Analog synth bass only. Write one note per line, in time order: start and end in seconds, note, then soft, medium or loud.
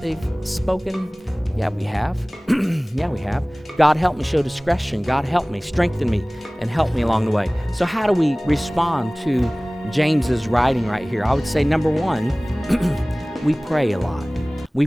0.10 0.20 G1 medium
0.23 0.68 G#1 loud
0.79 0.84 A#1 soft
1.27 1.49 A#1 medium
1.47 1.97 G#2 medium
1.96 2.23 A#1 medium
2.99 3.43 C#2 loud
3.54 3.60 C#2 soft
4.03 4.19 C#2 medium
4.23 4.62 C#3 medium
4.72 4.99 C#2 medium
5.06 5.33 D#2 loud
5.40 5.68 G1 medium
5.74 6.19 G#1 medium
6.30 6.35 A#1 soft
6.79 6.95 A#1 medium
6.98 7.38 G#2 loud
7.48 7.75 A#1 medium
8.50 8.75 F#1 loud
9.40 9.62 F#1 loud
10.23 10.47 F#1 loud
10.57 10.82 F#1 loud
11.26 12.12 G#1 loud
12.31 12.47 G#1 medium
12.50 12.61 G#2 loud
12.65 12.93 G#1 loud
12.99 13.15 A#1 loud
14.02 14.66 C#2 loud